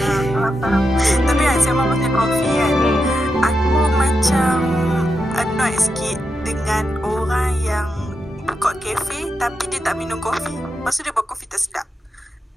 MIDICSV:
0, 0, Header, 1, 12, 480
1, 0, Start_track
1, 0, Key_signature, 1, "major"
1, 0, Tempo, 600601
1, 519, Time_signature, 6, 3, 24, 8
1, 3404, Tempo, 619195
1, 6284, Tempo, 606673
1, 8600, End_track
2, 0, Start_track
2, 0, Title_t, "Violin section"
2, 0, Program_c, 0, 48
2, 0, Note_on_c, 0, 74, 118
2, 258, Note_off_c, 0, 74, 0
2, 516, Note_on_c, 0, 79, 127
2, 849, Note_off_c, 0, 79, 0
2, 871, Note_on_c, 0, 83, 116
2, 990, Note_on_c, 0, 86, 127
2, 993, Note_off_c, 0, 83, 0
2, 1229, Note_on_c, 0, 84, 116
2, 1232, Note_off_c, 0, 86, 0
2, 1707, Note_on_c, 0, 88, 127
2, 1710, Note_off_c, 0, 84, 0
2, 1945, Note_off_c, 0, 88, 0
2, 1953, Note_on_c, 0, 86, 127
2, 2426, Note_off_c, 0, 86, 0
2, 2432, Note_on_c, 0, 84, 117
2, 2669, Note_off_c, 0, 84, 0
2, 2683, Note_on_c, 0, 81, 127
2, 3404, Note_on_c, 0, 79, 122
2, 3406, Note_off_c, 0, 81, 0
2, 3519, Note_off_c, 0, 79, 0
2, 3525, Note_on_c, 0, 78, 108
2, 3877, Note_on_c, 0, 79, 86
2, 3878, Note_off_c, 0, 78, 0
2, 4112, Note_on_c, 0, 81, 112
2, 4114, Note_off_c, 0, 79, 0
2, 4592, Note_on_c, 0, 76, 95
2, 4594, Note_off_c, 0, 81, 0
2, 4715, Note_off_c, 0, 76, 0
2, 4718, Note_on_c, 0, 72, 87
2, 4830, Note_on_c, 0, 74, 81
2, 4835, Note_off_c, 0, 72, 0
2, 5554, Note_off_c, 0, 74, 0
2, 6038, Note_on_c, 0, 88, 62
2, 6100, Note_off_c, 0, 88, 0
2, 6274, Note_on_c, 0, 86, 51
2, 6632, Note_off_c, 0, 86, 0
2, 6648, Note_on_c, 0, 88, 51
2, 6758, Note_on_c, 0, 91, 58
2, 6766, Note_off_c, 0, 88, 0
2, 6881, Note_off_c, 0, 91, 0
2, 6882, Note_on_c, 0, 90, 66
2, 6993, Note_on_c, 0, 91, 75
2, 7004, Note_off_c, 0, 90, 0
2, 7469, Note_off_c, 0, 91, 0
2, 7478, Note_on_c, 0, 90, 70
2, 7541, Note_off_c, 0, 90, 0
2, 7716, Note_on_c, 0, 88, 79
2, 8188, Note_off_c, 0, 88, 0
2, 8202, Note_on_c, 0, 86, 74
2, 8319, Note_off_c, 0, 86, 0
2, 8330, Note_on_c, 0, 83, 75
2, 8376, Note_off_c, 0, 83, 0
2, 8446, Note_on_c, 0, 84, 81
2, 8600, Note_off_c, 0, 84, 0
2, 8600, End_track
3, 0, Start_track
3, 0, Title_t, "Flute"
3, 0, Program_c, 1, 73
3, 0, Note_on_c, 1, 74, 108
3, 262, Note_off_c, 1, 74, 0
3, 517, Note_on_c, 1, 79, 123
3, 849, Note_off_c, 1, 79, 0
3, 868, Note_on_c, 1, 83, 89
3, 916, Note_off_c, 1, 83, 0
3, 979, Note_on_c, 1, 86, 111
3, 1221, Note_off_c, 1, 86, 0
3, 1229, Note_on_c, 1, 84, 92
3, 1700, Note_off_c, 1, 84, 0
3, 1709, Note_on_c, 1, 88, 112
3, 1764, Note_off_c, 1, 88, 0
3, 1949, Note_on_c, 1, 86, 127
3, 2423, Note_off_c, 1, 86, 0
3, 2430, Note_on_c, 1, 84, 104
3, 2485, Note_off_c, 1, 84, 0
3, 2671, Note_on_c, 1, 81, 113
3, 3385, Note_off_c, 1, 81, 0
3, 3389, Note_on_c, 1, 79, 115
3, 3436, Note_off_c, 1, 79, 0
3, 3508, Note_on_c, 1, 78, 97
3, 3862, Note_off_c, 1, 78, 0
3, 3873, Note_on_c, 1, 79, 74
3, 3927, Note_off_c, 1, 79, 0
3, 4108, Note_on_c, 1, 81, 97
3, 4583, Note_off_c, 1, 81, 0
3, 4589, Note_on_c, 1, 76, 77
3, 4711, Note_on_c, 1, 72, 74
3, 4723, Note_off_c, 1, 76, 0
3, 4829, Note_on_c, 1, 74, 81
3, 4840, Note_off_c, 1, 72, 0
3, 5554, Note_off_c, 1, 74, 0
3, 6037, Note_on_c, 1, 76, 64
3, 6262, Note_off_c, 1, 76, 0
3, 6276, Note_on_c, 1, 74, 46
3, 6633, Note_off_c, 1, 74, 0
3, 6642, Note_on_c, 1, 76, 45
3, 6690, Note_off_c, 1, 76, 0
3, 6761, Note_on_c, 1, 79, 58
3, 6884, Note_on_c, 1, 78, 53
3, 6895, Note_off_c, 1, 79, 0
3, 7008, Note_on_c, 1, 79, 64
3, 7019, Note_off_c, 1, 78, 0
3, 7476, Note_off_c, 1, 79, 0
3, 7481, Note_on_c, 1, 78, 68
3, 7535, Note_off_c, 1, 78, 0
3, 7726, Note_on_c, 1, 76, 81
3, 8193, Note_off_c, 1, 76, 0
3, 8207, Note_on_c, 1, 74, 69
3, 8255, Note_off_c, 1, 74, 0
3, 8322, Note_on_c, 1, 71, 62
3, 8441, Note_on_c, 1, 72, 73
3, 8453, Note_off_c, 1, 71, 0
3, 8600, Note_off_c, 1, 72, 0
3, 8600, End_track
4, 0, Start_track
4, 0, Title_t, "Violin section"
4, 0, Program_c, 2, 48
4, 0, Note_on_c, 2, 62, 89
4, 254, Note_off_c, 2, 62, 0
4, 508, Note_on_c, 2, 67, 111
4, 844, Note_off_c, 2, 67, 0
4, 865, Note_on_c, 2, 71, 105
4, 990, Note_off_c, 2, 71, 0
4, 994, Note_on_c, 2, 74, 122
4, 1223, Note_on_c, 2, 72, 91
4, 1229, Note_off_c, 2, 74, 0
4, 1697, Note_off_c, 2, 72, 0
4, 1714, Note_on_c, 2, 76, 106
4, 1949, Note_off_c, 2, 76, 0
4, 1961, Note_on_c, 2, 74, 113
4, 2424, Note_on_c, 2, 72, 115
4, 2439, Note_off_c, 2, 74, 0
4, 2488, Note_off_c, 2, 72, 0
4, 2675, Note_on_c, 2, 69, 123
4, 3388, Note_off_c, 2, 69, 0
4, 3403, Note_on_c, 2, 67, 105
4, 3521, Note_off_c, 2, 67, 0
4, 3534, Note_on_c, 2, 66, 96
4, 3875, Note_off_c, 2, 66, 0
4, 3878, Note_on_c, 2, 67, 82
4, 4109, Note_on_c, 2, 69, 95
4, 4115, Note_off_c, 2, 67, 0
4, 4583, Note_off_c, 2, 69, 0
4, 4584, Note_on_c, 2, 64, 78
4, 4696, Note_on_c, 2, 60, 68
4, 4708, Note_off_c, 2, 64, 0
4, 4824, Note_off_c, 2, 60, 0
4, 4839, Note_on_c, 2, 62, 75
4, 5559, Note_off_c, 2, 62, 0
4, 6039, Note_on_c, 2, 76, 59
4, 6263, Note_off_c, 2, 76, 0
4, 6282, Note_on_c, 2, 74, 47
4, 6644, Note_off_c, 2, 74, 0
4, 6648, Note_on_c, 2, 76, 52
4, 6695, Note_off_c, 2, 76, 0
4, 6769, Note_on_c, 2, 79, 57
4, 6885, Note_off_c, 2, 79, 0
4, 6889, Note_on_c, 2, 78, 56
4, 7005, Note_off_c, 2, 78, 0
4, 7009, Note_on_c, 2, 79, 64
4, 7487, Note_off_c, 2, 79, 0
4, 7495, Note_on_c, 2, 78, 56
4, 7725, Note_on_c, 2, 76, 62
4, 7729, Note_off_c, 2, 78, 0
4, 8202, Note_off_c, 2, 76, 0
4, 8209, Note_on_c, 2, 74, 68
4, 8319, Note_on_c, 2, 71, 66
4, 8325, Note_off_c, 2, 74, 0
4, 8440, Note_off_c, 2, 71, 0
4, 8444, Note_on_c, 2, 72, 74
4, 8600, Note_off_c, 2, 72, 0
4, 8600, End_track
5, 0, Start_track
5, 0, Title_t, "Oboe"
5, 0, Program_c, 3, 68
5, 0, Note_on_c, 3, 71, 80
5, 384, Note_off_c, 3, 71, 0
5, 520, Note_on_c, 3, 72, 95
5, 1203, Note_off_c, 3, 72, 0
5, 1227, Note_on_c, 3, 72, 97
5, 1934, Note_off_c, 3, 72, 0
5, 1952, Note_on_c, 3, 72, 98
5, 2661, Note_off_c, 3, 72, 0
5, 2666, Note_on_c, 3, 72, 89
5, 3398, Note_on_c, 3, 71, 89
5, 3410, Note_off_c, 3, 72, 0
5, 4115, Note_on_c, 3, 69, 89
5, 4126, Note_off_c, 3, 71, 0
5, 4837, Note_off_c, 3, 69, 0
5, 4841, Note_on_c, 3, 69, 75
5, 5545, Note_off_c, 3, 69, 0
5, 5564, Note_on_c, 3, 69, 76
5, 6035, Note_off_c, 3, 69, 0
5, 8600, End_track
6, 0, Start_track
6, 0, Title_t, "Trumpet section"
6, 0, Program_c, 4, 61
6, 0, Note_on_c, 4, 62, 105
6, 258, Note_off_c, 4, 62, 0
6, 522, Note_on_c, 4, 67, 116
6, 852, Note_off_c, 4, 67, 0
6, 876, Note_on_c, 4, 71, 90
6, 929, Note_off_c, 4, 71, 0
6, 990, Note_on_c, 4, 74, 108
6, 1227, Note_off_c, 4, 74, 0
6, 1229, Note_on_c, 4, 72, 94
6, 1706, Note_on_c, 4, 76, 118
6, 1710, Note_off_c, 4, 72, 0
6, 1945, Note_off_c, 4, 76, 0
6, 1947, Note_on_c, 4, 74, 112
6, 2430, Note_on_c, 4, 72, 109
6, 2432, Note_off_c, 4, 74, 0
6, 2671, Note_on_c, 4, 69, 107
6, 2673, Note_off_c, 4, 72, 0
6, 3386, Note_off_c, 4, 69, 0
6, 3401, Note_on_c, 4, 67, 117
6, 3517, Note_on_c, 4, 66, 106
6, 3520, Note_off_c, 4, 67, 0
6, 3867, Note_off_c, 4, 66, 0
6, 3880, Note_on_c, 4, 67, 85
6, 4113, Note_on_c, 4, 69, 100
6, 4116, Note_off_c, 4, 67, 0
6, 4585, Note_off_c, 4, 69, 0
6, 4595, Note_on_c, 4, 64, 78
6, 4713, Note_off_c, 4, 64, 0
6, 4716, Note_on_c, 4, 60, 74
6, 4832, Note_on_c, 4, 62, 82
6, 4837, Note_off_c, 4, 60, 0
6, 5541, Note_off_c, 4, 62, 0
6, 8600, End_track
7, 0, Start_track
7, 0, Title_t, "Clarinet"
7, 0, Program_c, 5, 71
7, 0, Note_on_c, 5, 67, 88
7, 375, Note_off_c, 5, 67, 0
7, 511, Note_on_c, 5, 64, 103
7, 1198, Note_off_c, 5, 64, 0
7, 1227, Note_on_c, 5, 64, 98
7, 1934, Note_off_c, 5, 64, 0
7, 1944, Note_on_c, 5, 66, 104
7, 2657, Note_off_c, 5, 66, 0
7, 2669, Note_on_c, 5, 66, 93
7, 3396, Note_on_c, 5, 64, 102
7, 3408, Note_off_c, 5, 66, 0
7, 3757, Note_on_c, 5, 66, 87
7, 3768, Note_off_c, 5, 64, 0
7, 4117, Note_on_c, 5, 67, 80
7, 4129, Note_off_c, 5, 66, 0
7, 4835, Note_off_c, 5, 67, 0
7, 4839, Note_on_c, 5, 67, 76
7, 5561, Note_on_c, 5, 66, 62
7, 5572, Note_off_c, 5, 67, 0
7, 5923, Note_off_c, 5, 66, 0
7, 6054, Note_on_c, 5, 64, 55
7, 6159, Note_off_c, 5, 64, 0
7, 6281, Note_on_c, 5, 62, 47
7, 6642, Note_on_c, 5, 64, 52
7, 6654, Note_off_c, 5, 62, 0
7, 6760, Note_off_c, 5, 64, 0
7, 6765, Note_on_c, 5, 67, 53
7, 6819, Note_off_c, 5, 67, 0
7, 6886, Note_on_c, 5, 66, 49
7, 6940, Note_off_c, 5, 66, 0
7, 7000, Note_on_c, 5, 67, 67
7, 7472, Note_off_c, 5, 67, 0
7, 7482, Note_on_c, 5, 66, 73
7, 7718, Note_off_c, 5, 66, 0
7, 7721, Note_on_c, 5, 64, 76
7, 8213, Note_on_c, 5, 62, 72
7, 8225, Note_off_c, 5, 64, 0
7, 8332, Note_on_c, 5, 59, 64
7, 8344, Note_off_c, 5, 62, 0
7, 8446, Note_off_c, 5, 59, 0
7, 8452, Note_on_c, 5, 60, 71
7, 8600, Note_off_c, 5, 60, 0
7, 8600, End_track
8, 0, Start_track
8, 0, Title_t, "French horn section"
8, 0, Program_c, 6, 60
8, 0, Note_on_c, 6, 59, 75
8, 0, Note_on_c, 6, 67, 95
8, 379, Note_off_c, 6, 59, 0
8, 379, Note_off_c, 6, 67, 0
8, 515, Note_on_c, 6, 60, 92
8, 515, Note_on_c, 6, 64, 101
8, 1200, Note_off_c, 6, 60, 0
8, 1200, Note_off_c, 6, 64, 0
8, 1219, Note_on_c, 6, 64, 94
8, 1224, Note_on_c, 6, 60, 104
8, 1930, Note_off_c, 6, 64, 0
8, 1933, Note_off_c, 6, 60, 0
8, 1949, Note_on_c, 6, 66, 98
8, 1956, Note_on_c, 6, 60, 103
8, 2663, Note_off_c, 6, 60, 0
8, 2670, Note_off_c, 6, 66, 0
8, 2675, Note_on_c, 6, 60, 98
8, 2680, Note_on_c, 6, 66, 95
8, 3388, Note_off_c, 6, 60, 0
8, 3390, Note_off_c, 6, 66, 0
8, 3394, Note_on_c, 6, 64, 96
8, 3397, Note_on_c, 6, 59, 87
8, 4109, Note_on_c, 6, 57, 84
8, 4110, Note_off_c, 6, 64, 0
8, 4111, Note_off_c, 6, 59, 0
8, 4115, Note_on_c, 6, 67, 79
8, 4827, Note_off_c, 6, 57, 0
8, 4827, Note_off_c, 6, 67, 0
8, 4836, Note_on_c, 6, 57, 69
8, 4836, Note_on_c, 6, 67, 75
8, 5543, Note_off_c, 6, 57, 0
8, 5543, Note_off_c, 6, 67, 0
8, 5558, Note_on_c, 6, 66, 70
8, 5560, Note_on_c, 6, 57, 62
8, 5914, Note_off_c, 6, 57, 0
8, 5914, Note_off_c, 6, 66, 0
8, 6046, Note_on_c, 6, 64, 58
8, 6153, Note_off_c, 6, 64, 0
8, 6277, Note_on_c, 6, 62, 45
8, 6634, Note_off_c, 6, 62, 0
8, 6639, Note_on_c, 6, 64, 47
8, 6755, Note_on_c, 6, 67, 54
8, 6759, Note_off_c, 6, 64, 0
8, 6877, Note_off_c, 6, 67, 0
8, 6880, Note_on_c, 6, 66, 55
8, 7003, Note_off_c, 6, 66, 0
8, 7005, Note_on_c, 6, 67, 60
8, 7475, Note_off_c, 6, 67, 0
8, 7489, Note_on_c, 6, 66, 57
8, 7715, Note_on_c, 6, 64, 72
8, 7727, Note_off_c, 6, 66, 0
8, 8188, Note_off_c, 6, 64, 0
8, 8189, Note_on_c, 6, 62, 76
8, 8306, Note_on_c, 6, 59, 65
8, 8315, Note_off_c, 6, 62, 0
8, 8363, Note_off_c, 6, 59, 0
8, 8424, Note_on_c, 6, 60, 71
8, 8600, Note_off_c, 6, 60, 0
8, 8600, End_track
9, 0, Start_track
9, 0, Title_t, "Cello section"
9, 0, Program_c, 7, 48
9, 0, Note_on_c, 7, 50, 91
9, 261, Note_off_c, 7, 50, 0
9, 514, Note_on_c, 7, 55, 122
9, 848, Note_off_c, 7, 55, 0
9, 867, Note_on_c, 7, 59, 107
9, 987, Note_on_c, 7, 62, 94
9, 988, Note_off_c, 7, 59, 0
9, 1231, Note_off_c, 7, 62, 0
9, 1233, Note_on_c, 7, 60, 109
9, 1702, Note_off_c, 7, 60, 0
9, 1713, Note_on_c, 7, 64, 109
9, 1949, Note_on_c, 7, 62, 126
9, 1953, Note_off_c, 7, 64, 0
9, 2426, Note_on_c, 7, 60, 97
9, 2433, Note_off_c, 7, 62, 0
9, 2667, Note_off_c, 7, 60, 0
9, 2670, Note_on_c, 7, 57, 106
9, 3398, Note_on_c, 7, 55, 111
9, 3400, Note_off_c, 7, 57, 0
9, 3515, Note_on_c, 7, 54, 94
9, 3516, Note_off_c, 7, 55, 0
9, 3872, Note_on_c, 7, 55, 77
9, 3873, Note_off_c, 7, 54, 0
9, 4107, Note_off_c, 7, 55, 0
9, 4116, Note_on_c, 7, 57, 92
9, 4591, Note_on_c, 7, 52, 74
9, 4596, Note_off_c, 7, 57, 0
9, 4714, Note_off_c, 7, 52, 0
9, 4714, Note_on_c, 7, 48, 71
9, 4831, Note_on_c, 7, 50, 85
9, 4836, Note_off_c, 7, 48, 0
9, 5555, Note_off_c, 7, 50, 0
9, 6279, Note_on_c, 7, 67, 55
9, 6972, Note_off_c, 7, 67, 0
9, 7004, Note_on_c, 7, 62, 57
9, 7709, Note_off_c, 7, 62, 0
9, 7720, Note_on_c, 7, 64, 60
9, 8424, Note_off_c, 7, 64, 0
9, 8436, Note_on_c, 7, 67, 79
9, 8600, Note_off_c, 7, 67, 0
9, 8600, End_track
10, 0, Start_track
10, 0, Title_t, "Viola section"
10, 0, Program_c, 8, 48
10, 43, Note_on_c, 8, 55, 89
10, 44, Note_on_c, 8, 62, 88
10, 107, Note_off_c, 8, 55, 0
10, 108, Note_off_c, 8, 62, 0
10, 275, Note_on_c, 8, 62, 82
10, 277, Note_on_c, 8, 55, 76
10, 339, Note_off_c, 8, 62, 0
10, 341, Note_off_c, 8, 55, 0
10, 515, Note_on_c, 8, 64, 90
10, 516, Note_on_c, 8, 55, 82
10, 579, Note_off_c, 8, 64, 0
10, 580, Note_off_c, 8, 55, 0
10, 749, Note_on_c, 8, 55, 82
10, 751, Note_on_c, 8, 64, 82
10, 813, Note_off_c, 8, 55, 0
10, 815, Note_off_c, 8, 64, 0
10, 984, Note_on_c, 8, 55, 82
10, 985, Note_on_c, 8, 64, 85
10, 1048, Note_off_c, 8, 55, 0
10, 1049, Note_off_c, 8, 64, 0
10, 1227, Note_on_c, 8, 55, 100
10, 1230, Note_on_c, 8, 64, 96
10, 1291, Note_off_c, 8, 55, 0
10, 1294, Note_off_c, 8, 64, 0
10, 1464, Note_on_c, 8, 64, 90
10, 1465, Note_on_c, 8, 55, 87
10, 1528, Note_off_c, 8, 64, 0
10, 1529, Note_off_c, 8, 55, 0
10, 1703, Note_on_c, 8, 55, 83
10, 1704, Note_on_c, 8, 64, 76
10, 1767, Note_off_c, 8, 55, 0
10, 1768, Note_off_c, 8, 64, 0
10, 1947, Note_on_c, 8, 60, 89
10, 1948, Note_on_c, 8, 54, 94
10, 2011, Note_off_c, 8, 60, 0
10, 2012, Note_off_c, 8, 54, 0
10, 2188, Note_on_c, 8, 60, 92
10, 2189, Note_on_c, 8, 54, 84
10, 2252, Note_off_c, 8, 60, 0
10, 2253, Note_off_c, 8, 54, 0
10, 2425, Note_on_c, 8, 54, 78
10, 2425, Note_on_c, 8, 60, 86
10, 2489, Note_off_c, 8, 54, 0
10, 2489, Note_off_c, 8, 60, 0
10, 2666, Note_on_c, 8, 54, 85
10, 2669, Note_on_c, 8, 60, 88
10, 2730, Note_off_c, 8, 54, 0
10, 2733, Note_off_c, 8, 60, 0
10, 2910, Note_on_c, 8, 54, 86
10, 2910, Note_on_c, 8, 60, 86
10, 2974, Note_off_c, 8, 54, 0
10, 2974, Note_off_c, 8, 60, 0
10, 3153, Note_on_c, 8, 60, 72
10, 3155, Note_on_c, 8, 54, 83
10, 3217, Note_off_c, 8, 60, 0
10, 3219, Note_off_c, 8, 54, 0
10, 3398, Note_on_c, 8, 52, 91
10, 3400, Note_on_c, 8, 59, 84
10, 3460, Note_off_c, 8, 52, 0
10, 3462, Note_off_c, 8, 59, 0
10, 3632, Note_on_c, 8, 59, 71
10, 3635, Note_on_c, 8, 52, 75
10, 3694, Note_off_c, 8, 59, 0
10, 3697, Note_off_c, 8, 52, 0
10, 3871, Note_on_c, 8, 52, 74
10, 3872, Note_on_c, 8, 59, 74
10, 3933, Note_off_c, 8, 52, 0
10, 3934, Note_off_c, 8, 59, 0
10, 4110, Note_on_c, 8, 55, 76
10, 4112, Note_on_c, 8, 57, 82
10, 4172, Note_off_c, 8, 55, 0
10, 4174, Note_off_c, 8, 57, 0
10, 4352, Note_on_c, 8, 57, 75
10, 4353, Note_on_c, 8, 55, 69
10, 4414, Note_off_c, 8, 57, 0
10, 4415, Note_off_c, 8, 55, 0
10, 4591, Note_on_c, 8, 57, 58
10, 4592, Note_on_c, 8, 55, 64
10, 4653, Note_off_c, 8, 57, 0
10, 4654, Note_off_c, 8, 55, 0
10, 4836, Note_on_c, 8, 57, 74
10, 4837, Note_on_c, 8, 55, 65
10, 4898, Note_off_c, 8, 57, 0
10, 4899, Note_off_c, 8, 55, 0
10, 5071, Note_on_c, 8, 55, 65
10, 5071, Note_on_c, 8, 57, 66
10, 5133, Note_off_c, 8, 55, 0
10, 5133, Note_off_c, 8, 57, 0
10, 5310, Note_on_c, 8, 57, 64
10, 5312, Note_on_c, 8, 55, 57
10, 5372, Note_off_c, 8, 57, 0
10, 5374, Note_off_c, 8, 55, 0
10, 5556, Note_on_c, 8, 54, 66
10, 5556, Note_on_c, 8, 57, 65
10, 5618, Note_off_c, 8, 54, 0
10, 5618, Note_off_c, 8, 57, 0
10, 5795, Note_on_c, 8, 54, 58
10, 5796, Note_on_c, 8, 57, 55
10, 5857, Note_off_c, 8, 54, 0
10, 5858, Note_off_c, 8, 57, 0
10, 6040, Note_on_c, 8, 54, 60
10, 6040, Note_on_c, 8, 57, 60
10, 6041, Note_on_c, 8, 64, 59
10, 6102, Note_off_c, 8, 54, 0
10, 6102, Note_off_c, 8, 57, 0
10, 6103, Note_off_c, 8, 64, 0
10, 6284, Note_on_c, 8, 62, 41
10, 6638, Note_off_c, 8, 62, 0
10, 6646, Note_on_c, 8, 64, 52
10, 6694, Note_off_c, 8, 64, 0
10, 6764, Note_on_c, 8, 67, 60
10, 6882, Note_off_c, 8, 67, 0
10, 6884, Note_on_c, 8, 66, 48
10, 7002, Note_off_c, 8, 66, 0
10, 7004, Note_on_c, 8, 67, 60
10, 7475, Note_off_c, 8, 67, 0
10, 7484, Note_on_c, 8, 66, 66
10, 7719, Note_off_c, 8, 66, 0
10, 7723, Note_on_c, 8, 64, 64
10, 8192, Note_off_c, 8, 64, 0
10, 8203, Note_on_c, 8, 62, 72
10, 8322, Note_off_c, 8, 62, 0
10, 8322, Note_on_c, 8, 59, 62
10, 8439, Note_on_c, 8, 60, 69
10, 8441, Note_off_c, 8, 59, 0
10, 8600, Note_off_c, 8, 60, 0
10, 8600, End_track
11, 0, Start_track
11, 0, Title_t, "Timpani"
11, 0, Program_c, 10, 47
11, 6272, Note_on_c, 10, 43, 63
11, 6969, Note_off_c, 10, 43, 0
11, 8600, End_track
12, 0, Start_track
12, 0, Title_t, "Double bass section"
12, 0, Program_c, 11, 48
12, 0, Note_on_c, 11, 35, 108
12, 433, Note_off_c, 11, 35, 0
12, 514, Note_on_c, 11, 36, 121
12, 1147, Note_off_c, 11, 36, 0
12, 1230, Note_on_c, 11, 36, 113
12, 1865, Note_off_c, 11, 36, 0
12, 1950, Note_on_c, 11, 38, 115
12, 2589, Note_off_c, 11, 38, 0
12, 2671, Note_on_c, 11, 38, 101
12, 3314, Note_off_c, 11, 38, 0
12, 3404, Note_on_c, 11, 40, 107
12, 4030, Note_off_c, 11, 40, 0
12, 4114, Note_on_c, 11, 36, 91
12, 4752, Note_off_c, 11, 36, 0
12, 4834, Note_on_c, 11, 38, 83
12, 5471, Note_off_c, 11, 38, 0
12, 5555, Note_on_c, 11, 38, 76
12, 6196, Note_off_c, 11, 38, 0
12, 6286, Note_on_c, 11, 31, 52
12, 6976, Note_off_c, 11, 31, 0
12, 7003, Note_on_c, 11, 35, 53
12, 7721, Note_on_c, 11, 40, 58
12, 7724, Note_off_c, 11, 35, 0
12, 8600, Note_off_c, 11, 40, 0
12, 8600, End_track
0, 0, End_of_file